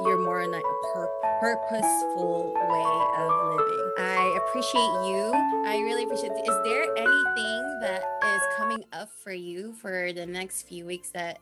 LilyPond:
\new Staff \with { instrumentName = "Celesta" } { \time 3/4 \key a \major \tempo 4 = 103 << { cis'''4 b''4 a''4 | gis''4~ gis''16 a''16 b''16 cis'''16 b''8 d'''8 | e'''4 cis'''4 b''4 | a''2 e'''4 |
\key fis \minor fis'''2 gis'''4 | } \\ { \tuplet 3/2 { a'8 cis''8 b'8 cis''8 e''8 cis''8 e''8 cis''8 e''8 } | \tuplet 3/2 { e'8 b'8 a'8 b'8 d''8 e''8 d''8 b'8 d''8 } | \tuplet 3/2 { a'8 cis''8 b'8 cis''8 e''8 cis''8 e''8 cis''8 e''8 } | \tuplet 3/2 { cis'8 a'8 gis'8 a'8 cis''8 e''8 cis''8 a'8 cis''8 } |
\tuplet 3/2 { fis'8 fis''8 e''8 fis''8 cis''8 a''8 cis'''8 cis''8 cis'''8 } | } >> }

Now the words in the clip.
you're more in a pur- purposeful way of living i appreciate you i really appreciate is there anything that is coming up for you for the next few weeks that